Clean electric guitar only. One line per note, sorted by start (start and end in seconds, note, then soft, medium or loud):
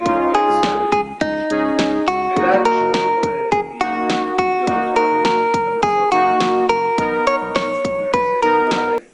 0.00 0.34 F4 medium
0.35 0.91 G#4 medium
0.92 1.00 G#4 medium
1.21 2.10 D#4 medium
2.08 2.65 F#4 medium
2.65 2.93 A#4 medium
2.94 3.52 A#4 medium
3.52 3.60 G#4 medium
3.81 4.37 F#4 medium
4.39 4.96 F#4 medium
4.96 5.24 A#4 medium
5.25 5.82 A#4 loud
5.83 6.11 G#4 medium
6.12 6.65 F#4 medium
6.69 7.27 A#4 loud
7.27 7.35 C#5 loud
7.56 8.13 C#5 loud
8.14 8.42 B4 loud
8.42 8.98 A#4 loud